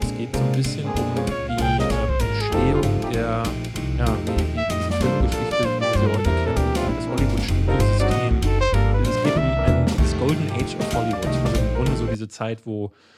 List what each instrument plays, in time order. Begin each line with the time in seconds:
Already playing: trombone section D3 A#3 C4 G#4
0.01 hollow-body jazz guitar A#2 G#3 C4 D4, upright bass A#2, ride
0.33 hollow-body jazz guitar A#2 G#3 C4 D4, upright bass C3, grand piano G#3 C4 D4 F4 A#4, hi-hat pedal, ride
0.53 ride
0.64 upright bass G#2, hollow-body jazz guitar A#2 G#3 C4 D4, ride
0.84 trombone section D3 A#3 C4 G#4
0.94 upright bass F2, hollow-body jazz guitar A#2 G#3 C4 D4, hi-hat pedal, ride
1.16 grand piano G#3 C4 C#4 F4 C#5, ride
1.26 upright bass C#2, hollow-body jazz guitar A#2 G#3 C#4 F4, trumpet C#5, ride
1.49 trumpet F5
1.57 upright bass C2, hollow-body jazz guitar A#2 G#3 C#4 F4, trombone section F3 A#3 C#4 G#4, hi-hat pedal, ride
1.61 trumpet G5
1.78 grand piano G#3 C4 C#4 F4 A#4, trumpet D#5, snare
1.88 upright bass A#1, hollow-body jazz guitar A#2 G#3 C#4 F4, trombone section F3 A#3 C#4 G#4, trumpet C#5, snare, ride
2.09 trumpet C5, kick
2.19 upright bass G#1, hollow-body jazz guitar A#2 G#3 C#4 F4, trumpet A#4, hi-hat pedal, ride
2.40 trumpet G#4, ride
2.49 upright bass F1, trombone section F3 A3 D#4 G4, hollow-body jazz guitar F3 A3, ride
2.53 grand piano G3 C4 D#4 F4 A4, hollow-body jazz guitar D#4 G4, trumpet A4
2.74 trumpet F4
2.82 upright bass G1, hollow-body jazz guitar F3 A3 D#4 G4, hi-hat pedal, ride
3.00 trombone section F3 A3 D#4 G4, muted upright bass stroke, ride
3.12 upright bass A1, hollow-body jazz guitar F3 A3 D#4, ride
3.17 hollow-body jazz guitar G4
3.44 upright bass A#1, hollow-body jazz guitar F3 A3 D#4 G4, hi-hat pedal, ride
3.64 ride
3.74 upright bass C2, hollow-body jazz guitar F3 A3 D#4 G4, ride
4.06 upright bass F2, hollow-body jazz guitar F3 A3 D#4 G4, trombone section F3 A3 D#4 G4, hi-hat pedal, ride
4.26 grand piano G3 C4 D#4 F4 A4, ride
4.36 upright bass D#2, hollow-body jazz guitar F3 A3 D#4, ride
4.40 hollow-body jazz guitar G4
4.58 trumpet E5
4.68 upright bass F2, hollow-body jazz guitar F3 A3 D#4 G4, trumpet D#5, hi-hat pedal, ride
4.80 snare
4.90 trumpet D5, snare
4.99 hollow-body jazz guitar G2 F3 A#3 D4, upright bass G2, grand piano G3 A#3 D4 F4 A4, trumpet C5, snare, ride
5.20 trumpet F4, kick
5.30 hollow-body jazz guitar G2 F3 A#3 D4, upright bass A2, trumpet A4, hi-hat pedal, ride
5.50 trumpet D5, muted upright bass stroke, ride
5.62 hollow-body jazz guitar G2 F3 A#3 D4, upright bass A#2, trumpet C5, ride
5.81 trombone section F3 A#3 D4 G4, trumpet D5
5.93 hollow-body jazz guitar G2 F3 A#3 D4, upright bass G2, trumpet C5, hi-hat pedal, ride
6.07 trumpet A#4
6.14 trumpet A4, ride
6.24 upright bass E2, hollow-body jazz guitar C3 E3 A#3 D4, grand piano G3 C4 D4 E4 A#4, trumpet A#4, ride
6.43 trombone section E3 C4 D4 A#4, trumpet A4
6.55 upright bass D2, hollow-body jazz guitar C3 E3 A#3 D4, trumpet G4, hi-hat pedal, ride
6.75 grand piano G3 C4 D4 E4 G4, trumpet F4, snare, ride
6.85 upright bass A#1, hollow-body jazz guitar C3 E3 A#3 D4, trumpet E4
7.06 trombone section E3 C4 D4 A#4
7.17 upright bass G1, hollow-body jazz guitar C3 E3 A#3 D4, hi-hat pedal, ride
7.28 snare
7.37 snare, ride
7.48 upright bass F1, hollow-body jazz guitar F3 A3 D#4 G4, ride
7.67 grand piano G3 C4 D#4 F4 A4, trumpet A#4
7.79 upright bass G1, hollow-body jazz guitar F3 A3 D#4 G4, trumpet C5, hi-hat pedal, ride
7.99 trombone section D#3 C4 D4 F#4, grand piano F#3 C4 D4 D#4 F#4, trumpet D5, ride
8.09 upright bass A1, hollow-body jazz guitar D3 C4 D#4, trumpet D#5, snare, ride
8.13 hollow-body jazz guitar F#4
8.31 trumpet F#4, kick
8.41 upright bass F#1, hollow-body jazz guitar D3 C4 D#4 F#4, trumpet A4, hi-hat pedal, ride
8.61 trumpet C5
8.72 upright bass G1, hollow-body jazz guitar G2 F3 A#3 D4, grand piano G3 A#3 D4 F4 A4, trumpet A#4, ride
8.94 trumpet B4
9.03 upright bass A#1, hollow-body jazz guitar G2 F3 A#3 D4, trumpet C5, hi-hat pedal, ride
9.15 snare
9.23 grand piano G3 C4 D4 E4 A#4, trumpet D5, snare, ride
9.35 upright bass C2, hollow-body jazz guitar C3 E3 A#3 D4, trumpet E5, high tom
9.56 trombone section E3 C4 D4 A#4
9.66 upright bass E2, hollow-body jazz guitar C3 E3 A#3 D4, hi-hat pedal, mid tom
9.87 snare
9.97 upright bass F2, grand piano D#3 G3 A3, hollow-body jazz guitar F3 A3 D#4 G4, kick, crash
10.29 upright bass G2, hollow-body jazz guitar F3 A3 D#4 G4, hi-hat pedal, ride
10.48 trombone section F3 A3 D#4 G4, ride
10.59 upright bass D#2, hollow-body jazz guitar F3 A3 D#4 G4, ride
10.79 grand piano D#3 G3 A3 D#5, snare
10.90 upright bass D2, hollow-body jazz guitar F3 A3 D#4 G4, grand piano F5, hi-hat pedal, ride
11.11 grand piano D5, ride
11.22 upright bass C2, grand piano D#3 G3 A3, hollow-body jazz guitar F3 A3 D#4 G4, ride
11.26 grand piano D#5
11.34 snare
11.45 grand piano D5, snare
11.53 upright bass A#1, hollow-body jazz guitar F3 A3 D#4 G4, hi-hat pedal, ride
11.58 grand piano C5
11.75 grand piano A#4
11.84 upright bass A1, grand piano D#3 G3 A3 A4, hollow-body jazz guitar F3 A3 D#4 G4, ride
12.08 grand piano C5